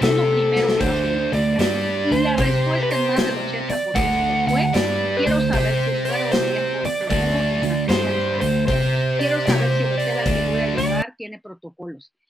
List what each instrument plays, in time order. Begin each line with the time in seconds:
0.01 picked electric bass C3, distorted electric guitar C4 G4 C5, electric slide guitar A4, snare, open hi-hat
0.56 snare
0.69 snare
0.80 picked electric bass D2, distorted electric guitar D3 A3 D4, electric slide guitar C5, kick, open hi-hat
1.32 picked electric bass D2, distorted electric guitar D3 A3, electric slide guitar D5, open hi-hat
1.58 picked electric bass G2, distorted electric guitar G3 D4 G4, electric slide guitar D5, snare, open hi-hat
2.11 picked electric bass D2, distorted electric guitar D3 A3, electric slide guitar C5, open hi-hat
2.37 picked electric bass C3, distorted electric guitar C4 G4 C5, kick, open hi-hat
2.83 electric slide guitar B4
2.91 electric slide guitar C5, open hi-hat
3.16 electric slide guitar C5, snare, open hi-hat
3.68 electric slide guitar D5, muted distorted electric guitar stroke, muted picked electric bass stroke, open hi-hat
3.94 picked electric bass D2, distorted electric guitar D3 A3 D4, electric slide guitar F#5, kick, open hi-hat
4.47 picked electric bass D2, distorted electric guitar D3 A3, electric slide guitar F#5, open hi-hat
4.73 picked electric bass G2, distorted electric guitar G3 D4 G4, electric slide guitar D5, snare, open hi-hat
5.17 electric slide guitar B4
5.26 picked electric bass D2, distorted electric guitar D3 A3, electric slide guitar C5, open hi-hat
5.52 picked electric bass C3, distorted electric guitar C4 G4 C5, kick, open hi-hat
6.05 electric slide guitar D5, open hi-hat
6.32 electric slide guitar C5, snare, open hi-hat
6.84 electric slide guitar D5, muted picked electric bass stroke, muted distorted electric guitar stroke, open hi-hat
7.09 picked electric bass D2, distorted electric guitar D3 A3 D4, electric slide guitar D5, kick, open hi-hat
7.62 picked electric bass D2, distorted electric guitar D3 A3, open hi-hat
7.88 picked electric bass G2, distorted electric guitar G3 D4 G4, electric slide guitar C5, snare, open hi-hat
8.40 picked electric bass D2, distorted electric guitar D3 A3, electric slide guitar C5, open hi-hat
8.67 picked electric bass C3, distorted electric guitar C4 G4 C5, electric slide guitar C5, kick, open hi-hat
9.19 electric slide guitar D5, open hi-hat
9.46 picked electric bass C3, distorted electric guitar C4 G4 C5, electric slide guitar C#5, snare, open hi-hat
9.65 electric slide guitar C5
9.98 electric slide guitar D5, open hi-hat
10.26 picked electric bass D2, distorted electric guitar D3 A3 D4, kick, open hi-hat
10.77 picked electric bass D2, distorted electric guitar D3 A3, electric slide guitar D5, open hi-hat